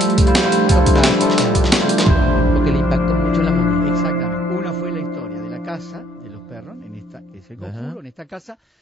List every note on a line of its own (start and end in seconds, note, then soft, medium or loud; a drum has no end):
0.00 2.02 F3 medium
0.00 0.26 G3 medium
0.00 2.03 A3 medium
0.00 2.04 D4 medium
0.00 0.26 E4 medium
0.00 0.27 F4 medium
0.00 2.02 G4 medium
0.00 0.72 A4 medium
0.00 0.28 C5 medium
0.00 closed hi-hat medium
0.10 closed hi-hat soft
0.18 kick loud
0.18 closed hi-hat medium
0.26 0.41 G3 medium
0.26 0.42 E4 medium
0.26 0.42 F4 medium
0.26 0.42 C5 medium
0.26 closed hi-hat soft
0.35 snare loud
0.35 closed hi-hat medium
0.43 0.58 G3 medium
0.43 0.59 E4 medium
0.43 0.59 F4 medium
0.43 0.60 C5 medium
0.52 closed hi-hat medium
0.67 1.18 G3 medium
0.67 1.18 E4 medium
0.67 1.19 F4 medium
0.67 kick loud
0.67 closed hi-hat medium
0.72 1.20 A4 medium
0.86 kick medium
0.86 closed hi-hat medium
0.96 snare soft
1.03 snare loud
1.03 closed hi-hat medium
1.20 1.53 G3 medium
1.20 1.53 E4 medium
1.20 1.54 F4 medium
1.20 1.54 A4 medium
1.20 closed hi-hat medium
1.30 snare soft
1.38 snare medium
1.38 closed hi-hat medium
1.54 1.78 G3 medium
1.54 1.79 E4 medium
1.54 1.79 F4 medium
1.54 1.80 G4 medium
1.54 kick medium
1.54 closed hi-hat medium
1.64 snare soft
1.72 snare loud
1.72 closed hi-hat medium
1.80 2.04 G3 medium
1.80 2.04 E4 medium
1.80 2.05 F4 medium
1.80 2.05 C5 medium
1.89 closed hi-hat medium
1.98 snare loud
1.98 closed hi-hat medium
2.03 6.25 F3 medium
2.03 5.57 F3 medium
2.03 6.26 D4 medium
2.03 5.57 D4 medium
2.03 5.57 E4 medium
2.03 5.57 C5 medium
2.03 kick loud
2.03 impact medium
2.08 6.27 E4 medium
2.08 6.28 C5 medium